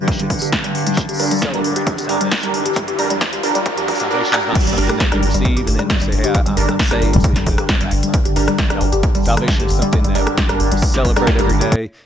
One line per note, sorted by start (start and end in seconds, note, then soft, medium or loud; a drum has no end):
0.00 4.11 G2 medium
0.00 4.11 D3 medium
0.00 riser medium
0.08 kick loud
0.08 closed hi-hat medium
0.19 0.26 G3 medium
0.19 closed hi-hat medium
0.30 kick medium
0.30 open hi-hat loud
0.42 0.51 G4 medium
0.42 closed hi-hat medium
0.52 kick loud
0.52 snare loud
0.52 closed hi-hat loud
0.64 0.68 G3 loud
0.64 closed hi-hat medium
0.75 open hi-hat medium
0.86 0.93 G3 medium
0.86 closed hi-hat medium
0.97 kick loud
0.97 closed hi-hat loud
1.09 1.18 G4 medium
1.09 closed hi-hat medium
1.20 1.37 G3 medium
1.20 1.37 D4 medium
1.20 1.37 A#4 medium
1.20 open hi-hat loud
1.31 1.35 G3 medium
1.31 closed hi-hat medium
1.42 kick loud
1.42 snare loud
1.42 closed hi-hat medium
1.54 1.71 G3 medium
1.54 1.60 G3 medium
1.54 1.71 D4 medium
1.54 1.71 A#4 medium
1.54 closed hi-hat medium
1.64 open hi-hat medium
1.76 1.85 G4 medium
1.76 closed hi-hat medium
1.87 kick loud
1.87 closed hi-hat loud
1.98 2.08 G4 medium
1.98 closed hi-hat medium
2.09 2.27 G3 medium
2.09 2.27 D4 medium
2.09 2.27 A#4 medium
2.09 open hi-hat loud
2.21 2.25 G3 loud
2.21 closed hi-hat medium
2.31 kick loud
2.31 snare loud
2.31 closed hi-hat medium
2.43 2.49 G3 medium
2.43 2.60 G3 medium
2.43 2.60 D4 medium
2.43 2.60 A#4 medium
2.43 closed hi-hat medium
2.54 open hi-hat loud
2.66 2.75 G4 medium
2.66 closed hi-hat medium
2.76 kick loud
2.76 closed hi-hat loud
2.88 2.97 G4 medium
2.88 closed hi-hat soft
2.99 3.16 G3 medium
2.99 3.16 D4 medium
2.99 3.16 A#4 medium
2.99 open hi-hat loud
3.10 3.14 G3 loud
3.10 closed hi-hat medium
3.21 kick loud
3.21 snare loud
3.21 closed hi-hat medium
3.33 3.42 G4 medium
3.33 closed hi-hat medium
3.43 3.61 G3 medium
3.43 3.61 D4 medium
3.43 3.61 A#4 loud
3.43 open hi-hat loud
3.55 3.59 G3 loud
3.55 closed hi-hat soft
3.66 3.83 G3 medium
3.66 3.83 D4 medium
3.66 3.83 A#4 medium
3.66 kick loud
3.66 closed hi-hat medium
3.77 3.87 G4 medium
3.77 closed hi-hat medium
3.88 4.06 G3 medium
3.88 4.06 D4 medium
3.88 4.06 A#4 medium
3.88 kick medium
3.88 open hi-hat loud
4.00 4.09 G4 medium
4.00 closed hi-hat medium
4.11 4.28 G3 medium
4.11 4.28 D4 medium
4.11 4.28 A#4 loud
4.33 4.51 G3 medium
4.33 4.51 D4 medium
4.33 4.51 A#4 loud
4.33 clap medium
4.55 11.76 G2 medium
4.55 11.76 D3 medium
4.55 kick loud
4.55 closed hi-hat loud
4.55 crash loud
4.67 4.77 G1 medium
4.67 4.73 G3 medium
4.67 closed hi-hat medium
4.78 4.89 G1 loud
4.78 4.95 G3 medium
4.78 4.95 D4 medium
4.78 4.95 A#4 medium
4.78 open hi-hat loud
4.89 4.99 G4 medium
4.89 cross-stick medium
4.89 closed hi-hat medium
5.00 kick loud
5.00 snare loud
5.00 closed hi-hat medium
5.12 5.22 G1 medium
5.12 5.29 G3 medium
5.12 5.16 G3 loud
5.12 5.29 D4 medium
5.12 5.29 A#4 medium
5.12 cross-stick medium
5.12 closed hi-hat medium
5.23 5.33 G1 loud
5.23 open hi-hat medium
5.34 5.45 G1 medium
5.34 5.41 G3 medium
5.34 closed hi-hat medium
5.45 kick loud
5.45 closed hi-hat loud
5.57 5.67 G1 medium
5.57 5.66 G4 medium
5.57 closed hi-hat medium
5.67 5.79 G1 medium
5.67 open hi-hat loud
5.79 5.83 G3 loud
5.79 cross-stick medium
5.79 closed hi-hat medium
5.90 kick loud
5.90 snare loud
5.90 closed hi-hat loud
6.01 6.11 G1 medium
6.01 6.08 G3 medium
6.01 closed hi-hat medium
6.12 6.24 G1 loud
6.12 open hi-hat medium
6.24 6.33 G4 medium
6.24 closed hi-hat medium
6.35 kick loud
6.35 closed hi-hat loud
6.46 6.56 G1 medium
6.46 6.50 G3 loud
6.46 closed hi-hat medium
6.57 6.68 G1 loud
6.57 6.75 G3 medium
6.57 6.75 D4 medium
6.57 6.75 A#4 medium
6.57 open hi-hat loud
6.69 6.75 G3 medium
6.69 cross-stick medium
6.69 closed hi-hat medium
6.79 kick loud
6.79 snare loud
6.79 closed hi-hat loud
6.91 7.01 G1 medium
6.91 7.08 G3 medium
6.91 7.08 D4 medium
6.91 7.00 G4 medium
6.91 7.08 A#4 medium
6.91 cross-stick medium
6.91 closed hi-hat medium
7.02 7.13 G1 loud
7.02 open hi-hat loud
7.13 7.24 G1 medium
7.13 7.17 G3 loud
7.13 closed hi-hat medium
7.24 kick loud
7.24 closed hi-hat loud
7.36 7.46 G1 medium
7.36 7.42 G3 medium
7.36 snare soft
7.36 closed hi-hat medium
7.47 7.58 G1 loud
7.47 kick medium
7.47 open hi-hat loud
7.58 7.68 G4 medium
7.58 cross-stick medium
7.58 closed hi-hat medium
7.69 kick loud
7.69 snare loud
7.69 closed hi-hat loud
7.80 7.91 G1 medium
7.80 7.84 G3 loud
7.80 closed hi-hat medium
7.91 8.03 G1 loud
7.91 open hi-hat loud
8.03 8.09 G3 medium
8.03 closed hi-hat medium
8.14 kick loud
8.14 closed hi-hat loud
8.25 8.35 G1 medium
8.25 8.35 G4 medium
8.25 closed hi-hat medium
8.36 8.48 G1 loud
8.36 8.54 G3 medium
8.36 8.54 D4 medium
8.36 8.54 A#4 medium
8.36 open hi-hat loud
8.48 8.51 G3 loud
8.48 cross-stick medium
8.48 closed hi-hat medium
8.58 kick loud
8.58 snare loud
8.58 closed hi-hat loud
8.70 8.80 G1 medium
8.70 8.76 G3 medium
8.70 8.87 G3 medium
8.70 8.87 D4 medium
8.70 8.87 A#4 medium
8.70 cross-stick medium
8.70 closed hi-hat medium
8.81 8.92 G1 loud
8.81 open hi-hat loud
8.92 9.03 G1 medium
8.92 9.02 G4 medium
8.92 closed hi-hat medium
9.03 kick loud
9.03 closed hi-hat loud
9.15 9.25 G1 medium
9.15 9.19 G3 loud
9.15 closed hi-hat medium
9.26 9.37 G1 loud
9.26 open hi-hat loud
9.37 9.44 G3 medium
9.37 cross-stick medium
9.37 closed hi-hat medium
9.48 kick loud
9.48 snare loud
9.48 closed hi-hat loud
9.60 9.70 G1 medium
9.60 9.69 G4 medium
9.60 closed hi-hat medium
9.70 9.82 G1 loud
9.70 open hi-hat medium
9.82 9.86 G3 loud
9.82 closed hi-hat medium
9.93 kick loud
9.93 closed hi-hat loud
10.04 10.15 G1 medium
10.04 10.11 G3 medium
10.04 closed hi-hat soft
10.15 10.27 G1 loud
10.15 10.33 G3 medium
10.15 10.33 D4 medium
10.15 10.33 A#4 medium
10.15 open hi-hat loud
10.27 10.36 G4 medium
10.27 cross-stick loud
10.27 closed hi-hat soft
10.38 kick loud
10.38 snare loud
10.38 closed hi-hat medium
10.49 10.59 G1 medium
10.49 10.66 G3 medium
10.49 10.53 G3 loud
10.49 10.66 D4 medium
10.49 10.66 A#4 medium
10.49 cross-stick medium
10.49 closed hi-hat medium
10.60 10.71 G1 loud
10.60 open hi-hat loud
10.72 10.82 G1 medium
10.72 10.78 G3 medium
10.72 closed hi-hat medium
10.82 kick loud
10.82 closed hi-hat loud
10.94 11.04 G1 medium
10.94 11.03 G4 medium
10.94 snare soft
10.94 closed hi-hat medium
11.05 11.16 G1 loud
11.05 kick medium
11.05 open hi-hat loud
11.16 11.36 G3 loud
11.16 11.20 G3 loud
11.16 11.36 D4 medium
11.16 11.36 A#4 loud
11.16 cross-stick medium
11.16 closed hi-hat medium
11.27 kick loud
11.27 snare loud
11.27 closed hi-hat medium
11.39 11.49 G1 medium
11.39 11.49 G3 medium
11.39 11.45 G3 medium
11.39 11.49 D4 medium
11.39 11.49 A#4 loud
11.39 closed hi-hat medium
11.49 11.61 G1 loud
11.49 open hi-hat medium
11.61 11.70 G4 medium
11.61 closed hi-hat medium
11.72 kick loud
11.72 closed hi-hat medium